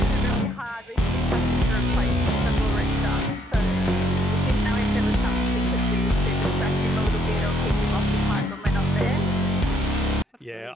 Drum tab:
RD |----------------|x-x-x-x-x-x-x-x-|x-x-x-x-x-x-x-x-|x-x-x-x-x-x-x-x-|
HH |o---o---o-------|----------------|----------------|----------------|
SD |--------o-o---o-|--------o-------|---o----o-------|--------o-------|
T2 |-------------o--|----------------|----------------|----------------|
FT |---------------o|----------------|----------------|----------------|
BD |o-----o---o-o---|o-----o-----o---|o-----o-----o---|o-----o-----o---|